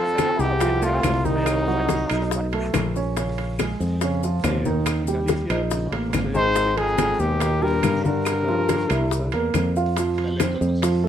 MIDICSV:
0, 0, Header, 1, 6, 480
1, 0, Start_track
1, 0, Tempo, 425834
1, 1650, Time_signature, 4, 2, 24, 8
1, 12483, End_track
2, 0, Start_track
2, 0, Title_t, "Trumpet"
2, 0, Program_c, 0, 56
2, 0, Note_on_c, 0, 69, 100
2, 452, Note_on_c, 0, 67, 85
2, 469, Note_off_c, 0, 69, 0
2, 945, Note_on_c, 0, 65, 85
2, 962, Note_off_c, 0, 67, 0
2, 1412, Note_on_c, 0, 63, 85
2, 1429, Note_off_c, 0, 65, 0
2, 2850, Note_off_c, 0, 63, 0
2, 7161, Note_on_c, 0, 72, 103
2, 7636, Note_on_c, 0, 68, 94
2, 7653, Note_off_c, 0, 72, 0
2, 8117, Note_on_c, 0, 67, 85
2, 8134, Note_off_c, 0, 68, 0
2, 8598, Note_on_c, 0, 70, 97
2, 8615, Note_off_c, 0, 67, 0
2, 9067, Note_off_c, 0, 70, 0
2, 9073, Note_on_c, 0, 70, 80
2, 10473, Note_off_c, 0, 70, 0
2, 12483, End_track
3, 0, Start_track
3, 0, Title_t, "Grand piano"
3, 0, Program_c, 1, 0
3, 0, Note_on_c, 1, 53, 59
3, 0, Note_on_c, 1, 65, 62
3, 124, Note_off_c, 1, 65, 0
3, 125, Note_off_c, 1, 53, 0
3, 203, Note_on_c, 1, 60, 56
3, 205, Note_on_c, 1, 72, 49
3, 600, Note_off_c, 1, 60, 0
3, 601, Note_off_c, 1, 72, 0
3, 688, Note_on_c, 1, 53, 63
3, 690, Note_on_c, 1, 65, 66
3, 886, Note_off_c, 1, 53, 0
3, 887, Note_off_c, 1, 65, 0
3, 922, Note_on_c, 1, 57, 70
3, 926, Note_on_c, 1, 69, 62
3, 1319, Note_off_c, 1, 57, 0
3, 1322, Note_off_c, 1, 69, 0
3, 1405, Note_on_c, 1, 51, 72
3, 1410, Note_on_c, 1, 63, 68
3, 1801, Note_off_c, 1, 51, 0
3, 1804, Note_off_c, 1, 63, 0
3, 1890, Note_on_c, 1, 54, 69
3, 1891, Note_on_c, 1, 66, 74
3, 2284, Note_off_c, 1, 54, 0
3, 2284, Note_off_c, 1, 66, 0
3, 2380, Note_on_c, 1, 63, 69
3, 2386, Note_on_c, 1, 75, 58
3, 2769, Note_off_c, 1, 63, 0
3, 2772, Note_off_c, 1, 75, 0
3, 2857, Note_on_c, 1, 57, 67
3, 2864, Note_on_c, 1, 69, 70
3, 3247, Note_off_c, 1, 57, 0
3, 3251, Note_off_c, 1, 69, 0
3, 3339, Note_on_c, 1, 61, 68
3, 3344, Note_on_c, 1, 73, 64
3, 3531, Note_off_c, 1, 61, 0
3, 3534, Note_off_c, 1, 73, 0
3, 3579, Note_on_c, 1, 49, 55
3, 3584, Note_on_c, 1, 61, 66
3, 3967, Note_off_c, 1, 49, 0
3, 3971, Note_off_c, 1, 61, 0
3, 4059, Note_on_c, 1, 56, 57
3, 4062, Note_on_c, 1, 68, 62
3, 4447, Note_off_c, 1, 56, 0
3, 4449, Note_off_c, 1, 68, 0
3, 4535, Note_on_c, 1, 49, 64
3, 4539, Note_on_c, 1, 61, 70
3, 4728, Note_off_c, 1, 49, 0
3, 4730, Note_off_c, 1, 61, 0
3, 4778, Note_on_c, 1, 53, 70
3, 4782, Note_on_c, 1, 65, 68
3, 5166, Note_off_c, 1, 53, 0
3, 5168, Note_off_c, 1, 65, 0
3, 5247, Note_on_c, 1, 51, 69
3, 5249, Note_on_c, 1, 63, 69
3, 5639, Note_off_c, 1, 51, 0
3, 5640, Note_off_c, 1, 63, 0
3, 5725, Note_on_c, 1, 55, 65
3, 5729, Note_on_c, 1, 67, 65
3, 6118, Note_off_c, 1, 55, 0
3, 6120, Note_off_c, 1, 67, 0
3, 6197, Note_on_c, 1, 63, 63
3, 6205, Note_on_c, 1, 75, 66
3, 6592, Note_off_c, 1, 63, 0
3, 6597, Note_off_c, 1, 75, 0
3, 6684, Note_on_c, 1, 58, 76
3, 6694, Note_on_c, 1, 70, 61
3, 7076, Note_off_c, 1, 58, 0
3, 7082, Note_off_c, 1, 70, 0
3, 7160, Note_on_c, 1, 63, 55
3, 7166, Note_on_c, 1, 75, 65
3, 7357, Note_off_c, 1, 63, 0
3, 7360, Note_off_c, 1, 75, 0
3, 7402, Note_on_c, 1, 51, 59
3, 7406, Note_on_c, 1, 63, 60
3, 7795, Note_off_c, 1, 51, 0
3, 7797, Note_off_c, 1, 63, 0
3, 7878, Note_on_c, 1, 56, 56
3, 7882, Note_on_c, 1, 68, 55
3, 8272, Note_off_c, 1, 56, 0
3, 8274, Note_off_c, 1, 68, 0
3, 8352, Note_on_c, 1, 51, 65
3, 8356, Note_on_c, 1, 63, 59
3, 8552, Note_off_c, 1, 51, 0
3, 8554, Note_off_c, 1, 63, 0
3, 8595, Note_on_c, 1, 55, 67
3, 8604, Note_on_c, 1, 67, 74
3, 8991, Note_off_c, 1, 55, 0
3, 8996, Note_off_c, 1, 67, 0
3, 9075, Note_on_c, 1, 50, 69
3, 9080, Note_on_c, 1, 62, 72
3, 9471, Note_off_c, 1, 50, 0
3, 9473, Note_off_c, 1, 62, 0
3, 9558, Note_on_c, 1, 53, 68
3, 9565, Note_on_c, 1, 65, 75
3, 9953, Note_off_c, 1, 53, 0
3, 9957, Note_off_c, 1, 65, 0
3, 10044, Note_on_c, 1, 64, 71
3, 10046, Note_on_c, 1, 76, 61
3, 10436, Note_off_c, 1, 64, 0
3, 10438, Note_off_c, 1, 76, 0
3, 10523, Note_on_c, 1, 58, 76
3, 10527, Note_on_c, 1, 70, 76
3, 10916, Note_off_c, 1, 58, 0
3, 10919, Note_off_c, 1, 70, 0
3, 11008, Note_on_c, 1, 65, 70
3, 11013, Note_on_c, 1, 77, 63
3, 11203, Note_off_c, 1, 65, 0
3, 11205, Note_off_c, 1, 77, 0
3, 11254, Note_on_c, 1, 53, 62
3, 11254, Note_on_c, 1, 65, 70
3, 11644, Note_off_c, 1, 53, 0
3, 11644, Note_off_c, 1, 65, 0
3, 11726, Note_on_c, 1, 60, 56
3, 11732, Note_on_c, 1, 72, 59
3, 12120, Note_off_c, 1, 60, 0
3, 12124, Note_off_c, 1, 72, 0
3, 12203, Note_on_c, 1, 53, 68
3, 12205, Note_on_c, 1, 65, 62
3, 12402, Note_off_c, 1, 53, 0
3, 12403, Note_off_c, 1, 65, 0
3, 12437, Note_on_c, 1, 57, 67
3, 12442, Note_on_c, 1, 69, 68
3, 12483, Note_off_c, 1, 57, 0
3, 12483, Note_off_c, 1, 69, 0
3, 12483, End_track
4, 0, Start_track
4, 0, Title_t, "Baritone saxophone"
4, 0, Program_c, 2, 67
4, 0, Note_on_c, 2, 41, 84
4, 433, Note_on_c, 2, 40, 72
4, 450, Note_off_c, 2, 41, 0
4, 929, Note_on_c, 2, 36, 70
4, 946, Note_off_c, 2, 40, 0
4, 1413, Note_off_c, 2, 36, 0
4, 1413, Note_on_c, 2, 36, 67
4, 2611, Note_off_c, 2, 36, 0
4, 7152, Note_on_c, 2, 44, 78
4, 7621, Note_on_c, 2, 41, 73
4, 7638, Note_off_c, 2, 44, 0
4, 8116, Note_on_c, 2, 39, 71
4, 8133, Note_off_c, 2, 41, 0
4, 8582, Note_on_c, 2, 43, 72
4, 8599, Note_off_c, 2, 39, 0
4, 9063, Note_off_c, 2, 43, 0
4, 9070, Note_on_c, 2, 43, 79
4, 10471, Note_off_c, 2, 43, 0
4, 12483, End_track
5, 0, Start_track
5, 0, Title_t, "Fingered electric bass"
5, 0, Program_c, 3, 33
5, 440, Note_on_c, 3, 36, 90
5, 1121, Note_off_c, 3, 36, 0
5, 1163, Note_on_c, 3, 36, 76
5, 2297, Note_off_c, 3, 36, 0
5, 2376, Note_on_c, 3, 35, 83
5, 3047, Note_off_c, 3, 35, 0
5, 3091, Note_on_c, 3, 34, 86
5, 4219, Note_off_c, 3, 34, 0
5, 4288, Note_on_c, 3, 41, 84
5, 4961, Note_off_c, 3, 41, 0
5, 5003, Note_on_c, 3, 39, 83
5, 6133, Note_off_c, 3, 39, 0
5, 6198, Note_on_c, 3, 34, 91
5, 6646, Note_off_c, 3, 34, 0
5, 6670, Note_on_c, 3, 33, 64
5, 6898, Note_off_c, 3, 33, 0
5, 6911, Note_on_c, 3, 32, 75
5, 8046, Note_off_c, 3, 32, 0
5, 8110, Note_on_c, 3, 39, 82
5, 8789, Note_off_c, 3, 39, 0
5, 8832, Note_on_c, 3, 43, 84
5, 9967, Note_off_c, 3, 43, 0
5, 10038, Note_on_c, 3, 36, 94
5, 10486, Note_off_c, 3, 36, 0
5, 10522, Note_on_c, 3, 40, 62
5, 10745, Note_off_c, 3, 40, 0
5, 10755, Note_on_c, 3, 41, 86
5, 11893, Note_off_c, 3, 41, 0
5, 11960, Note_on_c, 3, 41, 92
5, 12483, Note_off_c, 3, 41, 0
5, 12483, End_track
6, 0, Start_track
6, 0, Title_t, "Drums"
6, 205, Note_on_c, 9, 70, 58
6, 205, Note_on_c, 9, 75, 51
6, 207, Note_on_c, 9, 65, 81
6, 211, Note_on_c, 9, 63, 70
6, 213, Note_on_c, 9, 60, 61
6, 317, Note_off_c, 9, 75, 0
6, 318, Note_off_c, 9, 70, 0
6, 320, Note_off_c, 9, 65, 0
6, 324, Note_off_c, 9, 63, 0
6, 326, Note_off_c, 9, 60, 0
6, 446, Note_on_c, 9, 70, 26
6, 454, Note_on_c, 9, 63, 30
6, 559, Note_off_c, 9, 70, 0
6, 567, Note_off_c, 9, 63, 0
6, 681, Note_on_c, 9, 65, 62
6, 685, Note_on_c, 9, 70, 65
6, 690, Note_on_c, 9, 60, 65
6, 691, Note_on_c, 9, 63, 33
6, 793, Note_off_c, 9, 65, 0
6, 797, Note_off_c, 9, 70, 0
6, 803, Note_off_c, 9, 60, 0
6, 804, Note_off_c, 9, 63, 0
6, 928, Note_on_c, 9, 70, 55
6, 932, Note_on_c, 9, 63, 30
6, 934, Note_on_c, 9, 60, 31
6, 1040, Note_off_c, 9, 70, 0
6, 1044, Note_off_c, 9, 63, 0
6, 1047, Note_off_c, 9, 60, 0
6, 1166, Note_on_c, 9, 65, 84
6, 1166, Note_on_c, 9, 66, 66
6, 1168, Note_on_c, 9, 70, 61
6, 1171, Note_on_c, 9, 75, 66
6, 1174, Note_on_c, 9, 60, 27
6, 1174, Note_on_c, 9, 61, 68
6, 1174, Note_on_c, 9, 63, 73
6, 1278, Note_off_c, 9, 65, 0
6, 1278, Note_off_c, 9, 66, 0
6, 1281, Note_off_c, 9, 70, 0
6, 1284, Note_off_c, 9, 75, 0
6, 1287, Note_off_c, 9, 60, 0
6, 1287, Note_off_c, 9, 61, 0
6, 1287, Note_off_c, 9, 63, 0
6, 1409, Note_on_c, 9, 60, 34
6, 1411, Note_on_c, 9, 70, 29
6, 1414, Note_on_c, 9, 63, 70
6, 1522, Note_off_c, 9, 60, 0
6, 1524, Note_off_c, 9, 70, 0
6, 1526, Note_off_c, 9, 63, 0
6, 1647, Note_on_c, 9, 65, 77
6, 1650, Note_on_c, 9, 60, 53
6, 1653, Note_on_c, 9, 63, 30
6, 1655, Note_on_c, 9, 70, 61
6, 1657, Note_on_c, 9, 75, 69
6, 1759, Note_off_c, 9, 65, 0
6, 1762, Note_off_c, 9, 60, 0
6, 1766, Note_off_c, 9, 63, 0
6, 1768, Note_off_c, 9, 70, 0
6, 1769, Note_off_c, 9, 75, 0
6, 1884, Note_on_c, 9, 60, 33
6, 1893, Note_on_c, 9, 63, 28
6, 1997, Note_off_c, 9, 60, 0
6, 2006, Note_off_c, 9, 63, 0
6, 2125, Note_on_c, 9, 60, 58
6, 2127, Note_on_c, 9, 65, 62
6, 2130, Note_on_c, 9, 63, 86
6, 2137, Note_on_c, 9, 70, 57
6, 2237, Note_off_c, 9, 60, 0
6, 2240, Note_off_c, 9, 65, 0
6, 2243, Note_off_c, 9, 63, 0
6, 2249, Note_off_c, 9, 70, 0
6, 2362, Note_on_c, 9, 65, 89
6, 2365, Note_on_c, 9, 75, 56
6, 2376, Note_on_c, 9, 70, 27
6, 2475, Note_off_c, 9, 65, 0
6, 2477, Note_off_c, 9, 75, 0
6, 2489, Note_off_c, 9, 70, 0
6, 2608, Note_on_c, 9, 60, 62
6, 2614, Note_on_c, 9, 70, 67
6, 2622, Note_on_c, 9, 63, 33
6, 2720, Note_off_c, 9, 60, 0
6, 2727, Note_off_c, 9, 70, 0
6, 2734, Note_off_c, 9, 63, 0
6, 2843, Note_on_c, 9, 60, 30
6, 2850, Note_on_c, 9, 65, 68
6, 2856, Note_on_c, 9, 63, 30
6, 2956, Note_off_c, 9, 60, 0
6, 2963, Note_off_c, 9, 65, 0
6, 2969, Note_off_c, 9, 63, 0
6, 3085, Note_on_c, 9, 60, 32
6, 3085, Note_on_c, 9, 61, 76
6, 3088, Note_on_c, 9, 65, 94
6, 3090, Note_on_c, 9, 70, 61
6, 3092, Note_on_c, 9, 75, 67
6, 3104, Note_on_c, 9, 63, 75
6, 3198, Note_off_c, 9, 60, 0
6, 3198, Note_off_c, 9, 61, 0
6, 3200, Note_off_c, 9, 65, 0
6, 3203, Note_off_c, 9, 70, 0
6, 3204, Note_off_c, 9, 75, 0
6, 3216, Note_off_c, 9, 63, 0
6, 3331, Note_on_c, 9, 60, 30
6, 3335, Note_on_c, 9, 70, 27
6, 3444, Note_off_c, 9, 60, 0
6, 3447, Note_off_c, 9, 70, 0
6, 3568, Note_on_c, 9, 65, 64
6, 3570, Note_on_c, 9, 70, 68
6, 3574, Note_on_c, 9, 60, 55
6, 3578, Note_on_c, 9, 63, 33
6, 3681, Note_off_c, 9, 65, 0
6, 3683, Note_off_c, 9, 70, 0
6, 3687, Note_off_c, 9, 60, 0
6, 3691, Note_off_c, 9, 63, 0
6, 3812, Note_on_c, 9, 65, 58
6, 3816, Note_on_c, 9, 60, 34
6, 3819, Note_on_c, 9, 63, 30
6, 3924, Note_off_c, 9, 65, 0
6, 3929, Note_off_c, 9, 60, 0
6, 3931, Note_off_c, 9, 63, 0
6, 4045, Note_on_c, 9, 75, 58
6, 4047, Note_on_c, 9, 70, 54
6, 4050, Note_on_c, 9, 60, 59
6, 4053, Note_on_c, 9, 65, 81
6, 4056, Note_on_c, 9, 63, 77
6, 4158, Note_off_c, 9, 75, 0
6, 4160, Note_off_c, 9, 70, 0
6, 4162, Note_off_c, 9, 60, 0
6, 4166, Note_off_c, 9, 65, 0
6, 4168, Note_off_c, 9, 63, 0
6, 4291, Note_on_c, 9, 70, 26
6, 4292, Note_on_c, 9, 63, 32
6, 4403, Note_off_c, 9, 70, 0
6, 4405, Note_off_c, 9, 63, 0
6, 4524, Note_on_c, 9, 60, 58
6, 4524, Note_on_c, 9, 70, 64
6, 4528, Note_on_c, 9, 65, 60
6, 4531, Note_on_c, 9, 63, 31
6, 4636, Note_off_c, 9, 70, 0
6, 4637, Note_off_c, 9, 60, 0
6, 4641, Note_off_c, 9, 65, 0
6, 4643, Note_off_c, 9, 63, 0
6, 4771, Note_on_c, 9, 60, 31
6, 4771, Note_on_c, 9, 70, 57
6, 4779, Note_on_c, 9, 63, 33
6, 4884, Note_off_c, 9, 60, 0
6, 4884, Note_off_c, 9, 70, 0
6, 4892, Note_off_c, 9, 63, 0
6, 5002, Note_on_c, 9, 65, 87
6, 5002, Note_on_c, 9, 66, 68
6, 5005, Note_on_c, 9, 70, 66
6, 5007, Note_on_c, 9, 75, 67
6, 5008, Note_on_c, 9, 60, 32
6, 5008, Note_on_c, 9, 61, 69
6, 5008, Note_on_c, 9, 63, 69
6, 5115, Note_off_c, 9, 65, 0
6, 5115, Note_off_c, 9, 66, 0
6, 5118, Note_off_c, 9, 70, 0
6, 5120, Note_off_c, 9, 75, 0
6, 5121, Note_off_c, 9, 60, 0
6, 5121, Note_off_c, 9, 61, 0
6, 5121, Note_off_c, 9, 63, 0
6, 5245, Note_on_c, 9, 70, 29
6, 5248, Note_on_c, 9, 63, 73
6, 5256, Note_on_c, 9, 60, 33
6, 5357, Note_off_c, 9, 70, 0
6, 5361, Note_off_c, 9, 63, 0
6, 5369, Note_off_c, 9, 60, 0
6, 5477, Note_on_c, 9, 65, 81
6, 5479, Note_on_c, 9, 70, 65
6, 5482, Note_on_c, 9, 75, 65
6, 5486, Note_on_c, 9, 60, 61
6, 5487, Note_on_c, 9, 63, 34
6, 5590, Note_off_c, 9, 65, 0
6, 5592, Note_off_c, 9, 70, 0
6, 5594, Note_off_c, 9, 75, 0
6, 5598, Note_off_c, 9, 60, 0
6, 5600, Note_off_c, 9, 63, 0
6, 5717, Note_on_c, 9, 70, 56
6, 5728, Note_on_c, 9, 63, 31
6, 5734, Note_on_c, 9, 60, 35
6, 5830, Note_off_c, 9, 70, 0
6, 5841, Note_off_c, 9, 63, 0
6, 5846, Note_off_c, 9, 60, 0
6, 5951, Note_on_c, 9, 70, 60
6, 5956, Note_on_c, 9, 65, 69
6, 5966, Note_on_c, 9, 60, 57
6, 5970, Note_on_c, 9, 63, 75
6, 6064, Note_off_c, 9, 70, 0
6, 6069, Note_off_c, 9, 65, 0
6, 6079, Note_off_c, 9, 60, 0
6, 6082, Note_off_c, 9, 63, 0
6, 6196, Note_on_c, 9, 70, 27
6, 6200, Note_on_c, 9, 65, 93
6, 6200, Note_on_c, 9, 75, 58
6, 6309, Note_off_c, 9, 70, 0
6, 6313, Note_off_c, 9, 65, 0
6, 6313, Note_off_c, 9, 75, 0
6, 6433, Note_on_c, 9, 70, 64
6, 6442, Note_on_c, 9, 60, 58
6, 6454, Note_on_c, 9, 63, 36
6, 6546, Note_off_c, 9, 70, 0
6, 6554, Note_off_c, 9, 60, 0
6, 6567, Note_off_c, 9, 63, 0
6, 6678, Note_on_c, 9, 65, 72
6, 6681, Note_on_c, 9, 60, 30
6, 6683, Note_on_c, 9, 63, 30
6, 6791, Note_off_c, 9, 65, 0
6, 6793, Note_off_c, 9, 60, 0
6, 6796, Note_off_c, 9, 63, 0
6, 6912, Note_on_c, 9, 65, 86
6, 6912, Note_on_c, 9, 66, 63
6, 6913, Note_on_c, 9, 70, 57
6, 6920, Note_on_c, 9, 75, 63
6, 6925, Note_on_c, 9, 63, 75
6, 6927, Note_on_c, 9, 60, 27
6, 6927, Note_on_c, 9, 61, 74
6, 7024, Note_off_c, 9, 65, 0
6, 7024, Note_off_c, 9, 66, 0
6, 7026, Note_off_c, 9, 70, 0
6, 7032, Note_off_c, 9, 75, 0
6, 7038, Note_off_c, 9, 63, 0
6, 7040, Note_off_c, 9, 60, 0
6, 7040, Note_off_c, 9, 61, 0
6, 7151, Note_on_c, 9, 70, 29
6, 7153, Note_on_c, 9, 60, 36
6, 7159, Note_on_c, 9, 63, 63
6, 7264, Note_off_c, 9, 70, 0
6, 7266, Note_off_c, 9, 60, 0
6, 7272, Note_off_c, 9, 63, 0
6, 7390, Note_on_c, 9, 65, 63
6, 7390, Note_on_c, 9, 70, 70
6, 7394, Note_on_c, 9, 60, 54
6, 7399, Note_on_c, 9, 63, 30
6, 7502, Note_off_c, 9, 65, 0
6, 7503, Note_off_c, 9, 70, 0
6, 7507, Note_off_c, 9, 60, 0
6, 7512, Note_off_c, 9, 63, 0
6, 7633, Note_on_c, 9, 63, 29
6, 7637, Note_on_c, 9, 65, 68
6, 7639, Note_on_c, 9, 60, 33
6, 7746, Note_off_c, 9, 63, 0
6, 7750, Note_off_c, 9, 65, 0
6, 7752, Note_off_c, 9, 60, 0
6, 7869, Note_on_c, 9, 70, 62
6, 7870, Note_on_c, 9, 60, 60
6, 7873, Note_on_c, 9, 63, 88
6, 7873, Note_on_c, 9, 75, 52
6, 7874, Note_on_c, 9, 65, 83
6, 7982, Note_off_c, 9, 70, 0
6, 7983, Note_off_c, 9, 60, 0
6, 7985, Note_off_c, 9, 63, 0
6, 7985, Note_off_c, 9, 75, 0
6, 7987, Note_off_c, 9, 65, 0
6, 8110, Note_on_c, 9, 70, 28
6, 8116, Note_on_c, 9, 63, 28
6, 8222, Note_off_c, 9, 70, 0
6, 8228, Note_off_c, 9, 63, 0
6, 8346, Note_on_c, 9, 65, 69
6, 8352, Note_on_c, 9, 70, 59
6, 8353, Note_on_c, 9, 63, 35
6, 8358, Note_on_c, 9, 60, 60
6, 8459, Note_off_c, 9, 65, 0
6, 8465, Note_off_c, 9, 70, 0
6, 8466, Note_off_c, 9, 63, 0
6, 8471, Note_off_c, 9, 60, 0
6, 8592, Note_on_c, 9, 60, 28
6, 8601, Note_on_c, 9, 63, 29
6, 8704, Note_off_c, 9, 60, 0
6, 8714, Note_off_c, 9, 63, 0
6, 8827, Note_on_c, 9, 65, 87
6, 8830, Note_on_c, 9, 63, 82
6, 8831, Note_on_c, 9, 75, 66
6, 8832, Note_on_c, 9, 70, 67
6, 8833, Note_on_c, 9, 60, 29
6, 8833, Note_on_c, 9, 61, 71
6, 8939, Note_off_c, 9, 65, 0
6, 8943, Note_off_c, 9, 63, 0
6, 8944, Note_off_c, 9, 75, 0
6, 8945, Note_off_c, 9, 70, 0
6, 8946, Note_off_c, 9, 60, 0
6, 8946, Note_off_c, 9, 61, 0
6, 9068, Note_on_c, 9, 60, 33
6, 9073, Note_on_c, 9, 63, 72
6, 9076, Note_on_c, 9, 70, 25
6, 9181, Note_off_c, 9, 60, 0
6, 9186, Note_off_c, 9, 63, 0
6, 9189, Note_off_c, 9, 70, 0
6, 9303, Note_on_c, 9, 75, 73
6, 9310, Note_on_c, 9, 70, 66
6, 9316, Note_on_c, 9, 65, 76
6, 9317, Note_on_c, 9, 60, 57
6, 9321, Note_on_c, 9, 63, 28
6, 9416, Note_off_c, 9, 75, 0
6, 9423, Note_off_c, 9, 70, 0
6, 9429, Note_off_c, 9, 60, 0
6, 9429, Note_off_c, 9, 65, 0
6, 9434, Note_off_c, 9, 63, 0
6, 9558, Note_on_c, 9, 63, 31
6, 9562, Note_on_c, 9, 60, 34
6, 9670, Note_off_c, 9, 63, 0
6, 9674, Note_off_c, 9, 60, 0
6, 9794, Note_on_c, 9, 60, 57
6, 9795, Note_on_c, 9, 70, 64
6, 9798, Note_on_c, 9, 65, 72
6, 9799, Note_on_c, 9, 63, 76
6, 9906, Note_off_c, 9, 60, 0
6, 9907, Note_off_c, 9, 70, 0
6, 9911, Note_off_c, 9, 63, 0
6, 9911, Note_off_c, 9, 65, 0
6, 10027, Note_on_c, 9, 75, 52
6, 10031, Note_on_c, 9, 65, 83
6, 10044, Note_on_c, 9, 70, 29
6, 10140, Note_off_c, 9, 75, 0
6, 10144, Note_off_c, 9, 65, 0
6, 10156, Note_off_c, 9, 70, 0
6, 10273, Note_on_c, 9, 60, 64
6, 10282, Note_on_c, 9, 70, 64
6, 10287, Note_on_c, 9, 63, 34
6, 10386, Note_off_c, 9, 60, 0
6, 10395, Note_off_c, 9, 70, 0
6, 10399, Note_off_c, 9, 63, 0
6, 10507, Note_on_c, 9, 65, 73
6, 10520, Note_on_c, 9, 60, 31
6, 10524, Note_on_c, 9, 63, 30
6, 10620, Note_off_c, 9, 65, 0
6, 10632, Note_off_c, 9, 60, 0
6, 10636, Note_off_c, 9, 63, 0
6, 10752, Note_on_c, 9, 65, 84
6, 10755, Note_on_c, 9, 75, 61
6, 10758, Note_on_c, 9, 70, 61
6, 10760, Note_on_c, 9, 63, 73
6, 10766, Note_on_c, 9, 60, 29
6, 10766, Note_on_c, 9, 61, 73
6, 10865, Note_off_c, 9, 65, 0
6, 10868, Note_off_c, 9, 75, 0
6, 10871, Note_off_c, 9, 70, 0
6, 10873, Note_off_c, 9, 63, 0
6, 10878, Note_off_c, 9, 60, 0
6, 10878, Note_off_c, 9, 61, 0
6, 11002, Note_on_c, 9, 70, 28
6, 11006, Note_on_c, 9, 60, 34
6, 11114, Note_off_c, 9, 70, 0
6, 11119, Note_off_c, 9, 60, 0
6, 11232, Note_on_c, 9, 65, 65
6, 11234, Note_on_c, 9, 60, 58
6, 11240, Note_on_c, 9, 63, 28
6, 11241, Note_on_c, 9, 70, 68
6, 11344, Note_off_c, 9, 65, 0
6, 11347, Note_off_c, 9, 60, 0
6, 11352, Note_off_c, 9, 63, 0
6, 11354, Note_off_c, 9, 70, 0
6, 11476, Note_on_c, 9, 65, 59
6, 11477, Note_on_c, 9, 60, 35
6, 11484, Note_on_c, 9, 63, 29
6, 11588, Note_off_c, 9, 65, 0
6, 11590, Note_off_c, 9, 60, 0
6, 11597, Note_off_c, 9, 63, 0
6, 11719, Note_on_c, 9, 65, 89
6, 11720, Note_on_c, 9, 75, 57
6, 11722, Note_on_c, 9, 60, 64
6, 11726, Note_on_c, 9, 70, 67
6, 11728, Note_on_c, 9, 63, 89
6, 11832, Note_off_c, 9, 65, 0
6, 11833, Note_off_c, 9, 75, 0
6, 11834, Note_off_c, 9, 60, 0
6, 11839, Note_off_c, 9, 70, 0
6, 11840, Note_off_c, 9, 63, 0
6, 11967, Note_on_c, 9, 63, 31
6, 11968, Note_on_c, 9, 70, 29
6, 12080, Note_off_c, 9, 63, 0
6, 12081, Note_off_c, 9, 70, 0
6, 12200, Note_on_c, 9, 65, 65
6, 12208, Note_on_c, 9, 60, 67
6, 12208, Note_on_c, 9, 63, 33
6, 12212, Note_on_c, 9, 70, 72
6, 12313, Note_off_c, 9, 65, 0
6, 12321, Note_off_c, 9, 60, 0
6, 12321, Note_off_c, 9, 63, 0
6, 12325, Note_off_c, 9, 70, 0
6, 12444, Note_on_c, 9, 63, 32
6, 12483, Note_off_c, 9, 63, 0
6, 12483, End_track
0, 0, End_of_file